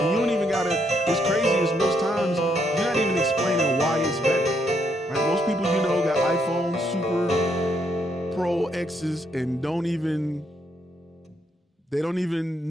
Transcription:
Already playing: F5 A5
0.00 E3
0.17 D3
0.53 D5 F5
0.70 E5 G5
0.89 C5 E5
1.07 C3 D5 F5
1.25 A#4 D5
1.43 E3 A4 C5
1.80 A3 C4 G4
2.17 F3
2.37 E3
2.56 D3 F4 A4
2.77 G4 A#4
2.94 C3 A4 C5
3.17 C5 E5
3.38 A#2 A#4 D5
3.59 C5 E5
3.80 A#2 A#4 D5
4.04 G4 A#4
4.24 C3 A4 C5
4.46 G4 A#4
4.67 F4 A4
5.15 D3 E4 G4
5.64 E3 D4 F4
5.89 D3
6.15 C3 C4 E4
6.74 A#2
7.03 A2
7.29 F2 C3 A3 C4 F4

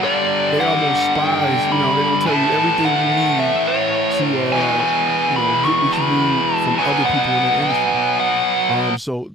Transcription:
0.02 G2 D3 G3 D5
0.60 F#5
1.16 G5
1.72 B5
2.27 A2 E3 A3 A5
2.85 F#5
3.40 E5
3.67 C#5
4.52 E2 B2 E3 G#5
4.80 G#5
5.36 B5
5.65 C#6
5.93 B5
6.56 A5
6.78 B2 F#3 B3 G#5
7.06 F#5
7.62 G#5
8.20 F#5

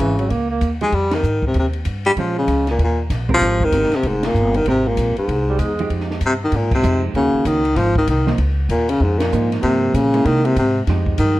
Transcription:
Already playing: C#3
0.00 G#1 E3
0.19 F#3, ride
0.30 C#2 A#3, kick, ride
0.51 A#3
0.61 D#2, kick, hi-hat pedal, ride
0.81 F3 G#3 D#4 G4, ride
0.92 F2 G3, kick, ride
1.11 D#3, snare, ride
1.23 G#2, hi-hat pedal
1.43 kick
1.47 C3
1.54 D#2, kick, ride
1.59 C3
1.73 ride
1.85 G2, kick, hi-hat pedal, ride
2.05 G3, ride
2.16 A#2 F3 G#3 C#4, kick, ride
2.38 C#3
2.47 C#2, kick, hi-hat pedal, ride
2.67 A#2, snare, ride
2.78 D#2, kick, ride
2.84 A#2
3.10 A#1, kick, snare, hi-hat pedal, ride
3.29 G#3 C4 G4 A#4, kick
3.34 F3
3.41 G#1, kick, snare, ride
3.60 D#3, kick
3.72 G1 G#3 C4 G4 A#4, kick, hi-hat pedal, ride
3.83 snare
3.92 C3, muted upright bass stroke, snare, ride
4.03 F1, kick, ride
4.08 G#2
4.23 A#2, snare, ride
4.34 G1, hi-hat pedal
4.54 D#3, ride
4.66 G#1 C3 G#3 C4 G4 A#4, kick, ride
4.88 A#2
4.97 A#1, kick, hi-hat pedal, ride
5.17 G#2, muted upright bass stroke, ride
5.28 C2, kick, ride
5.49 G3
5.59 E2 G#3, kick, hi-hat pedal, ride
5.79 F3 G#3 D#4 G4, ride
5.90 F2, kick, ride
6.00 snare
6.11 snare
6.21 G2, kick, hi-hat pedal, ride
6.26 C3
6.44 D#3
6.52 G#2, kick, ride
6.56 A#2
6.71 C3, kick, crash
6.83 F2 F3 G#3 D#4 G4, hi-hat pedal
7.14 D#2 C#3 D#3 A#3 C#4 F#4, kick, ride
7.34 muted upright bass stroke
7.45 C#2 D#3, kick, hi-hat pedal, ride
7.65 ride
7.76 G#1 F3, kick, snare, ride
7.96 D#3, kick
8.07 C2 D#3, kick, hi-hat pedal, ride
8.27 F3 A#3 D#4, snare
8.38 C#2, kick, ride
8.69 D#2 A#2, kick, hi-hat pedal, ride
8.89 C#3, ride
9.00 F2 G#2, kick
9.19 A#2, snare, ride
9.32 G#2 F3 A#3 D#4, hi-hat pedal
9.52 snare, ride
9.63 G2 C3 F3 A#3, kick, ride
9.94 A#2 C#3, kick, hi-hat pedal, ride
10.14 G#3 A#3 E4, ride
10.25 C3 D#3, kick, ride
10.45 C3, ride
10.56 G#2 C3, kick, hi-hat pedal, ride
10.87 F2 F3 G#3 D#4 G4, kick, snare, ride
11.06 kick
11.18 G2 D#3, kick, hi-hat pedal, ride

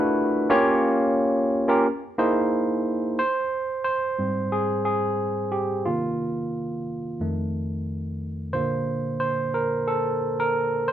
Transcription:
Already playing: A3 D4 E4 F4 F#4 A#4 B4
0.50 A#3 C#4 F4 G4 C#5
1.68 A#3 C#4 F4 G4 A#4
2.18 A#3 D#4 E4 G#4 C5
3.19 C5
3.84 C5
4.19 G#2 G3 C4
4.52 G#4
4.85 G#4
5.52 G4
5.85 C3 D#3 A#3 F4
7.20 F2 D#3 A3
8.53 A#2 D3 A#3 C5
9.20 C5
9.54 A#4
9.88 A4
10.40 A#4
10.88 C5

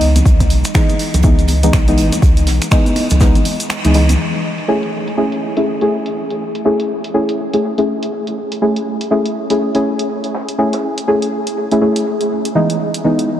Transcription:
Already playing: E3 G#3 B3 D#4
0.01 C#2, closed hi-hat, open hi-hat
0.16 closed hi-hat, high conga, low conga, shaker
0.26 C#2, kick, closed hi-hat, shaker
0.40 kick, closed hi-hat, muted conga, shaker
0.50 B1, closed hi-hat, open hi-hat
0.64 finger snap, closed hi-hat, shaker
0.74 E3 G#3 B3 D#4, finger snap, kick, snare, closed hi-hat, muted conga, shaker
0.89 closed hi-hat, high conga, shaker
0.99 closed hi-hat, open hi-hat
1.14 C#2, closed hi-hat, low conga, shaker
1.23 E3 G#3 B3 D#4, kick, closed hi-hat, muted conga, shaker
1.39 closed hi-hat, shaker
1.48 closed hi-hat, open hi-hat, high conga
1.63 E3 G#3 B3 D#4, closed hi-hat, muted conga, shaker
1.73 B1, finger snap, kick, snare, closed hi-hat, shaker
1.88 E3 G#3 B3 D#4, closed hi-hat, shaker
1.98 G#1, closed hi-hat, open hi-hat
2.12 closed hi-hat, muted conga, high conga, shaker
2.22 C#2, kick, closed hi-hat, shaker
2.37 closed hi-hat, shaker
2.47 B1, snare, closed hi-hat, open hi-hat, muted conga
2.62 finger snap, closed hi-hat, shaker
2.71 E3 G#3 B3 D#4, finger snap, kick, snare, closed hi-hat, shaker
2.86 closed hi-hat, high conga, shaker
2.96 closed hi-hat, open hi-hat, muted conga
3.10 C#2, closed hi-hat, low conga, shaker
3.20 E3 G#3 B3 D#4, kick, snare, closed hi-hat, shaker
3.35 G#1, closed hi-hat, muted conga, shaker
3.45 closed hi-hat, open hi-hat, high conga
3.60 closed hi-hat, shaker
3.70 finger snap, snare, closed hi-hat, shaker
3.84 C#2 E3 G#3 B3 D#4, closed hi-hat, muted conga, shaker
3.94 E3 G#3 B3 D#4, closed hi-hat, open hi-hat
4.09 closed hi-hat, high conga, low conga, shaker
4.19 closed hi-hat, crash
4.34 closed hi-hat
4.43 closed hi-hat
4.58 closed hi-hat
4.68 A3 C#4 E4 G#4
4.83 closed hi-hat
4.93 closed hi-hat
5.08 closed hi-hat
5.17 A3 C#4 E4 G#4
5.32 closed hi-hat
5.42 closed hi-hat
5.57 A3 C#4 E4 G#4, closed hi-hat
5.66 closed hi-hat
5.81 A3 C#4 E4 G#4, closed hi-hat
5.90 closed hi-hat
6.06 closed hi-hat
6.16 closed hi-hat
6.30 closed hi-hat
6.40 snare, closed hi-hat
6.55 closed hi-hat
6.64 A3 C#4 E4 G#4, closed hi-hat
6.80 closed hi-hat
6.90 closed hi-hat
7.04 closed hi-hat
7.14 A3 C#4 E4 G#4, closed hi-hat
7.29 closed hi-hat
7.39 closed hi-hat
7.53 A3 C#4 E4 G#4, closed hi-hat
7.64 closed hi-hat
7.78 A3 C#4 E4 G#4, closed hi-hat
7.88 closed hi-hat
8.03 closed hi-hat
8.12 closed hi-hat
8.27 closed hi-hat
8.38 closed hi-hat
8.52 closed hi-hat
8.62 A3 C#4 E4 G#4, closed hi-hat
8.76 closed hi-hat
8.86 closed hi-hat
9.01 closed hi-hat
9.10 A3 C#4 E4 G#4, closed hi-hat
9.26 closed hi-hat
9.35 closed hi-hat
9.50 A3 C#4 E4 G#4, closed hi-hat
9.60 closed hi-hat
9.74 A3 C#4 E4 G#4, closed hi-hat
9.86 closed hi-hat
9.99 closed hi-hat
10.09 closed hi-hat
10.24 closed hi-hat
10.34 snare, closed hi-hat
10.49 closed hi-hat
10.58 A3 C#4 E4 G#4, closed hi-hat
10.73 snare, closed hi-hat
10.98 closed hi-hat
11.07 A3 C#4 E4 G#4, closed hi-hat
11.22 closed hi-hat
11.32 closed hi-hat
11.47 closed hi-hat
11.57 closed hi-hat
11.71 A3 C#4 E4 G#4, closed hi-hat
11.81 A3 C#4 E4 G#4, closed hi-hat
11.96 closed hi-hat
12.06 closed hi-hat
12.21 closed hi-hat
12.31 closed hi-hat
12.45 closed hi-hat
12.55 E3 G#3 B3 D#4, closed hi-hat
12.70 closed hi-hat
12.79 closed hi-hat
12.94 closed hi-hat
13.04 E3 G#3 B3 D#4, closed hi-hat
13.19 closed hi-hat
13.29 closed hi-hat

